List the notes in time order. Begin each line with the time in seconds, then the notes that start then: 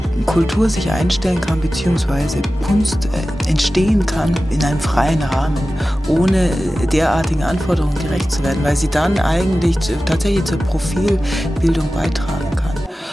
Already playing: G2 E3 G3 C4 G4 E5 C6
0.03 G4 A4 G5, kick, closed hi-hat, shaker
0.16 snare, shaker
0.28 A#1 E4 E5, cross-stick, closed hi-hat, open hi-hat, low conga, shaker
0.40 C2 D4 D5, closed hi-hat, shaker
0.52 A#3 A#4, finger snap, kick, snare, closed hi-hat, shaker
0.64 D3 D4, cross-stick, snare, shaker
0.76 C2 E3 G3 C4 G4 A#4, closed hi-hat, open hi-hat, shaker
0.88 C2, closed hi-hat, low conga, shaker
0.99 E3 G3 C4 G4, kick, cross-stick, closed hi-hat, shaker
1.12 closed hi-hat, shaker
1.24 C2, closed hi-hat, open hi-hat, shaker
1.36 C2 D4 D5, finger snap, cross-stick, closed hi-hat, shaker
1.48 A#4 A#5, finger snap, kick, snare, low conga, shaker
1.60 D3 D4, shaker
1.72 C2 E3 G3 C4, cross-stick, closed hi-hat, open hi-hat, shaker
1.84 C2 G4 G5, snare, closed hi-hat, shaker
1.95 G4 G5, kick, closed hi-hat, shaker
2.08 cross-stick, low conga, shaker
2.20 G1 E4 E5, snare, closed hi-hat, open hi-hat, shaker
2.32 C2 D4 D5, closed hi-hat, shaker
2.43 A#3 A#4, finger snap, kick, cross-stick, snare, closed hi-hat, shaker
2.56 D3 D4, shaker
2.68 C2 E3 G3 C4 G4, closed hi-hat, open hi-hat, low conga, shaker
2.80 C2, closed hi-hat, shaker
2.92 G2 D3 G3 A#3 D4 G4 D5 A#5, kick, cross-stick, closed hi-hat, shaker
3.04 shaker
3.16 G1, closed hi-hat, open hi-hat, low conga, shaker
3.28 G1 D4 D5, cross-stick, snare, closed hi-hat, shaker
3.39 A#4 A#5, finger snap, kick, snare, closed hi-hat, shaker
3.52 D3 D4, shaker
3.64 G1 D3 G3 A#3, cross-stick, open hi-hat, shaker
3.76 G1 G4 G5, closed hi-hat, low conga, shaker
3.88 E4 G4 G5, kick, closed hi-hat, shaker
4.00 cross-stick, snare, shaker
4.12 F1 E4 E5, closed hi-hat, open hi-hat, shaker
4.24 G1 D4 D5, closed hi-hat, shaker
4.36 A#3 A#4, finger snap, kick, cross-stick, snare, closed hi-hat, low conga, shaker
4.48 D3 D4, snare, shaker
4.60 G1 D3 G3 A#3 D4 G4, closed hi-hat, open hi-hat, shaker
4.72 G1, cross-stick, closed hi-hat, shaker
4.83 D3 G3 A#3 G4, kick, closed hi-hat, shaker
4.96 closed hi-hat, low conga, shaker
5.08 G1, cross-stick, closed hi-hat, open hi-hat, shaker
5.20 G1 D4 D5, finger snap, closed hi-hat, shaker
5.31 A#4 A#5, finger snap, kick, snare, closed hi-hat, shaker
5.44 D3 D4, cross-stick, shaker
5.56 G1 D3 G3 A#3, closed hi-hat, open hi-hat, low conga, shaker
5.68 G1 G4 G5, snare, closed hi-hat, shaker
5.80 G4 G5, kick, cross-stick, closed hi-hat, shaker
5.92 shaker
6.04 F1 E4 E5, closed hi-hat, open hi-hat, shaker
6.15 G1 D4 D5, cross-stick, closed hi-hat, low conga, shaker
6.28 A#3 A#4, finger snap, kick, snare, closed hi-hat, shaker
6.40 D3 D4, shaker
6.52 G1 D3 G3 A#3 G4, cross-stick, closed hi-hat, open hi-hat, shaker
6.64 G1, closed hi-hat, shaker
6.76 E3 G3 C4 E4 G4 E5 C6, kick, closed hi-hat, low conga, shaker
6.88 cross-stick, shaker
7.00 C2, closed hi-hat, open hi-hat, shaker
7.12 C2 D4 D5, snare, closed hi-hat, shaker
7.24 A#4 A#5, finger snap, kick, cross-stick, snare, closed hi-hat, shaker
7.36 D3 D4, low conga, shaker
7.48 C2 E3 G3 C4, open hi-hat, shaker
7.60 C2 G4 G5, cross-stick, closed hi-hat, shaker
7.72 G4 G5, kick, closed hi-hat, shaker
7.84 snare, shaker
7.96 A#1 E4 E5, cross-stick, snare, closed hi-hat, open hi-hat, low conga, shaker
8.08 C2 D4 D5, snare, closed hi-hat, shaker
8.19 A#3 A#4, finger snap, kick, closed hi-hat, shaker
8.32 D3 D4, cross-stick, snare, closed hi-hat, shaker
8.44 C2 E3 G3 C4 G4 A4, snare, open hi-hat, shaker
8.56 C2, closed hi-hat, low conga, shaker
8.68 E3 G3 C4 G4, kick, cross-stick, closed hi-hat, shaker
8.80 closed hi-hat, shaker
8.91 C2, closed hi-hat, open hi-hat, shaker
9.04 C2 D4 D5, finger snap, cross-stick, closed hi-hat, shaker
9.15 A#4 A#5, finger snap, kick, snare, closed hi-hat, low conga, shaker
9.28 D3 D4, shaker
9.40 C2 E3 G3 C4, cross-stick, closed hi-hat, open hi-hat, shaker
9.52 C2 G4 G5, closed hi-hat, shaker
9.64 G4 G5, kick, closed hi-hat, shaker
9.77 cross-stick, low conga, shaker
9.88 A#1 A#4 A#5, closed hi-hat, open hi-hat, shaker
10.00 C2 D4 D5, closed hi-hat, shaker
10.12 G3 G4, finger snap, kick, cross-stick, snare, closed hi-hat, shaker
10.24 D4 D5, shaker
10.36 C2 E3 G3 A#3 C4 A#4, closed hi-hat, open hi-hat, low conga, shaker
10.48 C2 G3 G4, cross-stick, closed hi-hat, shaker
10.60 D3 G3 A#3 D4 G4 D5 A#5, kick, cross-stick, closed hi-hat, shaker
10.72 shaker
10.84 G1, closed hi-hat, open hi-hat, low conga, shaker
10.96 G1 D4 D5, cross-stick, snare, closed hi-hat, shaker
11.08 A#4 A#5, finger snap, kick, snare, closed hi-hat, shaker
11.20 D3 D4, shaker
11.32 G1 D3 G3 A#3, cross-stick, open hi-hat, shaker
11.44 G1 G4 G5, closed hi-hat, low conga, shaker
11.56 G3 E4 G4, kick, closed hi-hat, shaker
11.69 cross-stick, snare, shaker
11.80 F1 E4 E5, closed hi-hat, open hi-hat, shaker
11.93 G1 D4 D5, closed hi-hat, shaker
12.04 A#3 A#4, finger snap, kick, cross-stick, snare, closed hi-hat, low conga, shaker
12.16 D3 D4, snare, shaker
12.28 G1 D3 G3 A#3 D4 G4, closed hi-hat, open hi-hat, shaker
12.41 G1, cross-stick, closed hi-hat, shaker
12.52 kick, closed hi-hat, shaker
12.64 closed hi-hat, low conga, shaker
12.76 G1, cross-stick, closed hi-hat, open hi-hat, shaker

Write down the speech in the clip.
Kultur sich einstellen kann, beziehungsweise Kunst äh, entstehen kann in einem freien Rahmen, ohne äh, derartigen Anforderungen gerecht zu werden, weil sie dann eigentlich tatsächlich zur Profilbildung beitragen kann.